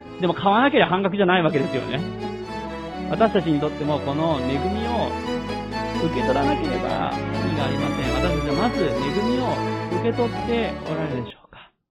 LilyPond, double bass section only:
\new Staff \with { instrumentName = "Double bass section" } { \clef bass \time 3/4 \key a \minor \tempo 4 = 128 a,,2~ a,,8 r8 | \key a \major a,,2 cis,4 | d,2 fis,4 | e,2 gis,,4 |
a,,2. | gis,,2 b,,4 | a,,2. | a,,4 d,4 e,4 | }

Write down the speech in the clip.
でも買わなければ半額じゃないわけですよね。私たちにとってもこの恵みを受け取らなければ意味がありません。私たちはまず恵みを受け取っておられるでしょうか。